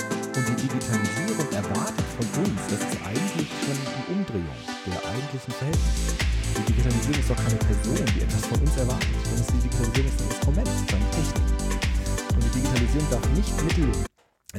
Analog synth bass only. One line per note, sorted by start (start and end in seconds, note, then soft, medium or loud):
5.73 5.91 A1 loud
5.97 6.15 A1 loud
6.20 6.29 A1 loud
6.32 6.41 A1 medium
6.44 6.53 A1 medium
6.67 6.85 A1 medium
6.91 7.09 A1 loud
7.14 7.32 A1 medium
7.37 7.55 A1 loud
7.61 7.79 A1 medium
7.84 8.02 A1 medium
8.08 8.17 A1 loud
8.20 8.29 A1 medium
8.31 8.40 A1 medium
8.55 8.73 A1 medium
8.78 8.96 A1 loud
9.02 9.20 A1 medium
9.25 9.43 A1 loud
9.48 9.66 G1 loud
9.72 9.90 G1 loud
9.95 10.04 G1 loud
10.07 10.16 G1 medium
10.19 10.28 G1 medium
10.42 10.60 G1 medium
10.66 10.84 G1 loud
10.89 11.07 G1 medium
11.12 11.30 G1 loud
11.36 11.54 G1 loud
11.59 11.77 G1 loud
11.83 11.92 G1 loud
11.94 12.03 G1 medium
12.06 12.15 G1 medium
12.30 12.48 G1 medium
12.53 12.71 G1 loud
12.76 12.94 G1 medium
13.00 13.18 G1 loud
13.23 13.41 F1 loud
13.47 13.65 F1 loud
13.70 13.79 F1 loud
13.82 13.91 F1 medium
13.94 14.03 F1 loud